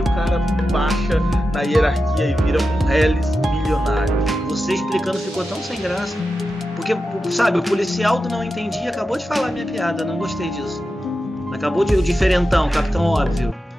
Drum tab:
CC |------------------------------------------------|------------------------------------------------|------------------------------------------------|------------------------------------------------|
HH |x-----x-----x-----x-----x-----x-----x-----x--x--|x-----x-----x-----x-----x-----x-----x-----x--x--|x-----o-----x-----x-----x-----x-----x-----x-x-x-|x-----x-----x-----x-----x-----------x-----x-----|
CP |------------------------x-----------------------|------------------------x-----------------------|------------------------x-----------------------|------------------------------------------------|
SD |---------------r--------o-----------------------|------------------------o-----------------------|---------------r--------o-----------------------|------------------------------------------------|
BD |o-----o-----------------------o-----o-----------|o-----------------o-----------o-----o-----------|o-----o-----------------------------------------|------------------------------------------------|

CC |------------------------------------------------|------------------------------------------------|------------------------------------------------|x-----------------------------------------------|
HH |x-----------x-x-x-x-----x-----x-----x-----x-----|x-----x-----x-----x-----x-----------x-----x-----|------------------------------------------------|x-----x-----x-----x-----x-----------x-----x-----|
CP |------------------------x-----------------------|------------------------x-----------------------|------------------------------------------------|------------------------x-----------------------|
SD |------------------------o-----------------------|------------------------o-----------------------|------------------------------------------------|------------------------o--------------r--------|
BD |------------------------------------------------|------------------------------------------------|------------------------------------------------|o--------o--------o-----------------------------|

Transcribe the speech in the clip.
o cara baixa na hierarquia e vira um Hellis milionário. Você explicando ficou tão sem graça. Porque, sabe, o policial do não entendi acabou de falar minha piada, não gostei disso. Acabou de o diferentão, capitão óbvio.